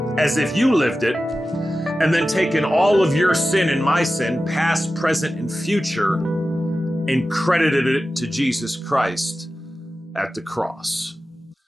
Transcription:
0.00 0.46 B2 medium
0.00 0.47 D#3 medium
0.00 0.47 A3 medium
0.00 0.42 B3 medium
0.00 0.46 F#4 medium
0.00 0.47 G#4 medium
0.00 0.46 A4 loud
0.00 0.46 B4 loud
0.00 0.46 F#5 loud
0.43 1.13 D4 medium
0.43 1.11 D5 medium
1.15 1.84 E4 medium
1.15 1.89 E5 loud
1.52 2.02 E3 medium
1.52 2.03 G3 medium
1.52 1.89 D4 medium
1.86 2.22 D4 medium
1.86 2.24 D5 loud
2.21 2.86 A3 medium
2.21 2.90 A4 loud
2.89 2.94 C5 medium
2.93 3.12 B3 medium
2.93 3.10 B4 medium
3.29 4.37 E3 medium
3.29 4.37 G3 medium
3.29 4.38 D4 medium
3.29 5.41 E4 medium
3.29 5.40 E5 medium
4.38 4.70 E3 soft
4.38 4.70 G3 soft
4.38 4.70 D4 medium
6.09 10.44 E3 medium
6.09 10.46 A3 medium
6.17 10.48 D4 medium
6.17 10.50 G4 medium
6.25 10.52 B4 medium

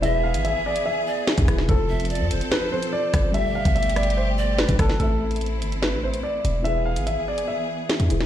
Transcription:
0.00 0.36 E1 loud
0.00 1.44 E3 medium
0.00 1.67 E3 medium
0.00 1.67 B3 medium
0.00 1.45 E4 medium
0.00 1.67 G#4 loud
0.00 1.46 G#4 medium
0.00 0.16 D#5 loud
0.00 0.19 E5 loud
0.00 closed hi-hat medium
0.06 1.46 B4 medium
0.16 1.03 E5 loud
0.24 0.40 F5 medium
0.34 0.54 G#1 loud
0.34 closed hi-hat medium
0.45 0.61 E5 medium
0.45 closed hi-hat medium
0.66 0.82 D5 medium
0.76 closed hi-hat medium
0.86 1.65 E5 medium
1.07 1.26 D5 medium
1.27 snare loud
1.38 1.48 E2 loud
1.38 kick loud
1.38 closed hi-hat medium
1.47 1.68 E1 loud
1.47 1.68 E3 medium
1.47 1.68 E4 medium
1.47 1.69 G#4 medium
1.47 1.69 B4 medium
1.47 kick loud
1.47 cross-stick loud
1.47 closed hi-hat loud
1.58 snare medium
1.66 2.22 F1 loud
1.66 2.69 F3 medium
1.66 3.33 F3 medium
1.66 3.33 C4 medium
1.66 2.70 F4 medium
1.66 3.33 A4 loud
1.66 2.48 A4 medium
1.66 2.71 A4 medium
1.66 kick loud
1.66 closed hi-hat medium
1.71 2.71 C5 medium
1.89 2.09 E5 medium
2.00 closed hi-hat medium
2.05 closed hi-hat medium
2.10 2.30 D5 medium
2.10 closed hi-hat medium
2.15 closed hi-hat medium
2.20 2.32 F2 loud
2.31 2.41 F1 loud
2.31 3.30 C5 medium
2.31 closed hi-hat medium
2.41 closed hi-hat medium
2.52 2.68 B4 loud
2.52 snare loud
2.70 3.33 F3 soft
2.70 3.34 F4 soft
2.70 3.34 A4 soft
2.70 2.89 C5 loud
2.70 3.35 C5 medium
2.83 closed hi-hat medium
2.93 3.32 D5 loud
3.14 3.43 G1 loud
3.14 kick loud
3.14 cross-stick loud
3.14 closed hi-hat loud
3.32 4.98 B2 medium
3.32 4.95 G3 medium
3.32 4.98 A3 medium
3.32 4.96 G4 medium
3.32 4.98 G4 loud
3.32 4.97 A4 medium
3.32 3.51 E5 medium
3.32 4.34 E5 loud
3.32 closed hi-hat medium
3.37 4.98 D5 medium
3.55 3.72 F5 medium
3.65 4.65 G1 loud
3.65 kick loud
3.65 closed hi-hat medium
3.75 3.92 E5 medium
3.75 closed hi-hat medium
3.83 closed hi-hat medium
3.90 closed hi-hat medium
3.96 4.13 D5 medium
3.96 cross-stick medium
3.96 closed hi-hat medium
4.03 closed hi-hat medium
4.10 closed hi-hat medium
4.17 4.56 C5 medium
4.38 4.77 D5 medium
4.58 4.75 B4 medium
4.58 snare loud
4.69 4.79 B1 loud
4.69 kick loud
4.69 closed hi-hat medium
4.79 4.99 G1 loud
4.79 4.96 A4 medium
4.79 4.99 B4 medium
4.79 kick loud
4.79 cross-stick loud
4.79 closed hi-hat loud
4.89 snare medium
4.98 5.63 A1 loud
4.98 6.61 A3 medium
4.98 6.64 A3 medium
4.98 6.64 C4 medium
4.98 6.64 E4 medium
4.98 6.62 A4 medium
4.98 5.78 A4 medium
4.98 6.63 C5 medium
4.98 closed hi-hat medium
5.03 6.63 E5 medium
5.31 closed hi-hat medium
5.36 closed hi-hat medium
5.41 closed hi-hat medium
5.46 closed hi-hat medium
5.62 5.94 G1 loud
5.62 closed hi-hat medium
5.72 closed hi-hat medium
5.82 5.99 B4 medium
5.82 snare loud
5.93 6.22 A1 medium
6.04 6.20 C5 medium
6.14 closed hi-hat medium
6.23 6.63 D5 medium
6.45 6.98 E1 loud
6.45 closed hi-hat medium
6.63 8.06 E3 medium
6.63 8.26 E3 medium
6.63 8.26 B3 medium
6.63 8.07 E4 medium
6.63 8.26 G#4 medium
6.63 8.08 G#4 medium
6.63 6.81 E5 medium
6.63 closed hi-hat medium
6.68 8.08 B4 medium
6.85 7.02 F5 medium
6.96 7.16 G#1 loud
6.96 closed hi-hat medium
7.07 7.23 E5 medium
7.07 closed hi-hat medium
7.28 7.44 D5 medium
7.38 closed hi-hat medium
7.48 8.26 E5 medium
7.89 snare loud
8.00 8.10 E2 loud
8.00 closed hi-hat medium
8.09 8.26 E1 loud
8.09 8.26 E3 medium
8.09 8.26 E4 medium
8.09 8.26 G#4 medium
8.09 8.26 B4 medium
8.09 closed hi-hat medium
8.21 snare medium

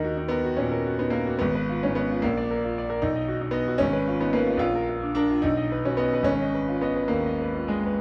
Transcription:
0.00 1.36 D#2 medium
0.00 0.16 D#4 medium
0.00 0.12 A#4 soft
0.04 0.26 F#4 soft
0.18 0.40 D#4 soft
0.28 0.58 B3 medium
0.28 0.53 A#4 soft
0.45 0.67 F#4 soft
0.57 0.81 A#2 soft
0.57 1.00 C#4 medium
0.72 0.95 A#4 soft
0.86 1.09 F#4 soft
0.99 1.14 B3 medium
0.99 1.23 D#4 soft
1.10 1.40 A#3 medium
1.10 1.36 A#4 medium
1.27 1.41 F#4 medium
1.39 2.20 G#1 medium
1.39 1.81 B3 medium
1.55 1.77 B4 medium
1.69 1.91 F4 soft
1.83 2.05 G#2 soft
1.83 1.96 C#4 medium
1.95 2.23 B3 medium
1.95 2.18 B4 medium
2.11 2.24 F4 soft
2.22 3.01 A#1 medium
2.22 2.49 A#3 medium
2.37 2.58 D5 medium
2.51 2.71 A#4 soft
2.65 2.85 F4 soft
2.78 2.98 D5 soft
2.90 3.03 A#4 medium
3.02 3.79 B1 medium
3.02 3.40 D#4 medium
3.16 3.37 D#5 soft
3.28 3.50 F#4 soft
3.41 3.63 D#4 soft
3.51 3.79 B3 medium
3.51 3.75 D#5 medium
3.68 3.81 F#4 medium
3.78 4.58 G#1 medium
3.78 4.19 C#4 loud
3.93 4.15 B4 medium
4.08 4.29 F4 soft
4.20 4.34 B3 medium
4.20 4.42 D#4 soft
4.33 4.60 A#3 medium
4.33 4.56 B4 medium
4.47 4.58 F4 medium
4.57 5.38 A#1 medium
4.57 4.88 F4 loud
4.75 4.96 A#4 soft
4.89 5.10 F4 soft
5.02 5.13 D4 soft
5.15 5.43 D4 medium
5.15 5.38 A#4 medium
5.30 5.43 F4 medium
5.42 6.24 B1 medium
5.42 5.84 D#4 medium
5.57 5.79 D#5 soft
5.72 5.93 B4 soft
5.85 5.99 C#4 medium
5.85 6.07 F#4 soft
5.97 6.25 B3 medium
5.97 6.21 D#5 medium
6.14 6.27 B4 medium
6.23 7.96 G#1 medium
6.23 6.81 C#4 loud
6.41 6.63 D#5 soft
6.55 6.76 B4 soft
6.69 6.91 F4 soft
6.81 7.10 B3 medium
6.81 7.05 D#5 medium
6.96 7.19 B4 soft
7.08 7.34 D#2 soft
7.08 7.69 A#3 medium
7.26 7.49 D#5 soft
7.42 7.65 B4 soft
7.55 7.80 F4 soft
7.68 8.01 G#3 medium
7.68 7.95 D#5 soft
7.86 8.01 B4 soft

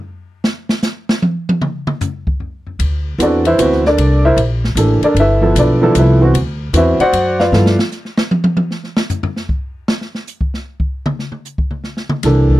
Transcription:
0.44 snare medium
0.69 snare medium
0.82 snare medium
0.82 hi-hat pedal soft
1.09 snare medium
1.22 high tom medium
1.49 high tom medium
1.61 mid tom medium
1.87 mid tom medium
2.01 floor tom medium
2.01 hi-hat pedal soft
2.27 kick medium
2.40 floor tom soft
2.67 floor tom soft
2.79 3.18 D2 medium
2.79 ride medium
3.18 3.57 E2 medium
3.18 3.42 E3 medium
3.18 3.42 B3 medium
3.18 3.43 C4 medium
3.18 3.43 F#4 medium
3.18 3.46 D5 medium
3.18 hi-hat pedal medium
3.18 ride medium
3.23 3.46 D4 medium
3.23 3.46 A4 medium
3.23 3.45 B4 medium
3.45 3.83 E4 medium
3.45 3.83 B4 medium
3.45 3.83 C5 medium
3.45 3.83 E5 medium
3.45 ride soft
3.58 3.97 D2 medium
3.58 3.82 E3 medium
3.58 3.82 B3 medium
3.58 3.82 C4 medium
3.58 3.82 F#4 medium
3.58 hi-hat pedal soft
3.58 ride medium
3.72 snare soft
3.85 4.23 D4 medium
3.85 4.22 A4 medium
3.85 4.23 A#4 medium
3.85 4.22 D5 medium
3.85 snare soft
3.98 4.36 C2 medium
3.98 ride medium
4.25 4.38 E4 medium
4.25 4.38 A#4 medium
4.25 4.38 C5 medium
4.25 4.38 E5 medium
4.36 4.75 A#1 medium
4.36 ride medium
4.64 snare soft
4.75 5.00 A1 medium
4.75 5.00 E3 medium
4.75 5.00 A#3 medium
4.75 5.00 D4 medium
4.75 5.01 A4 medium
4.75 hi-hat pedal medium
4.75 ride medium
5.02 5.17 D4 medium
5.02 5.17 A4 medium
5.02 5.17 A#4 medium
5.02 5.17 D5 medium
5.02 muted upright bass stroke soft
5.02 ride soft
5.15 5.54 G1 medium
5.15 ride medium
5.20 5.41 E4 medium
5.20 5.41 A4 medium
5.20 5.55 B4 medium
5.20 5.55 E5 medium
5.41 5.78 F3 medium
5.41 5.79 B3 medium
5.41 5.79 E4 medium
5.41 5.58 A4 medium
5.55 5.94 B1 medium
5.55 5.94 D5 medium
5.55 hi-hat pedal soft
5.55 ride medium
5.59 5.94 D4 medium
5.59 5.82 A4 medium
5.59 5.94 B4 medium
5.82 6.18 F3 medium
5.82 6.18 B3 medium
5.82 5.98 E4 medium
5.82 5.98 A4 medium
5.95 6.33 C2 medium
5.95 6.22 E5 medium
5.95 hi-hat pedal medium
5.95 ride medium
5.99 6.22 E4 medium
5.99 6.22 A4 medium
5.99 6.22 B4 medium
6.21 6.33 E3 medium
6.21 6.33 B3 medium
6.21 6.33 C4 medium
6.21 6.34 F#4 medium
6.34 6.72 D2 medium
6.34 ride medium
6.73 6.97 E2 medium
6.73 6.97 E3 medium
6.73 6.97 B3 medium
6.73 6.97 C4 medium
6.73 6.97 F#4 medium
6.73 7.00 E5 medium
6.73 hi-hat pedal medium
6.73 ride medium
6.77 7.01 E4 medium
6.77 7.00 B4 medium
6.77 7.00 C5 medium
6.99 7.37 F#4 medium
6.99 7.37 C5 medium
6.99 7.37 D5 medium
6.99 7.37 F#5 loud
6.99 muted upright bass stroke soft
6.99 ride soft
7.13 7.51 F#2 medium
7.13 ride medium
7.40 7.76 F4 medium
7.40 7.76 B4 medium
7.40 7.76 D5 medium
7.40 7.76 F5 medium
7.40 snare medium
7.52 7.76 G2 medium
7.52 7.75 F3 medium
7.52 7.76 B3 soft
7.52 7.76 E4 soft
7.52 7.76 A4 medium
7.52 snare medium
7.66 snare medium
7.79 snare medium
7.92 snare soft
7.92 hi-hat pedal soft
8.05 snare soft
8.18 snare medium
8.31 high tom medium
8.44 high tom medium
8.57 high tom medium
8.71 snare soft
8.84 snare soft
8.97 snare medium
9.10 floor tom medium
9.10 hi-hat pedal medium
9.23 floor tom medium
9.36 snare medium
9.49 kick medium
9.88 snare medium
10.01 snare soft
10.15 snare soft
10.27 hi-hat pedal medium
10.41 kick medium
10.54 snare soft
10.80 kick medium
11.06 mid tom medium
11.19 snare soft
11.32 mid tom medium
11.45 hi-hat pedal soft
11.58 kick medium
11.71 mid tom soft
11.84 snare soft
11.97 snare soft
12.09 mid tom medium
12.23 12.59 C2 medium
12.23 12.59 E3 medium
12.23 12.59 A#3 medium
12.23 12.59 D4 medium
12.23 12.59 A4 medium
12.23 snare soft
12.23 ride medium
12.50 kick medium

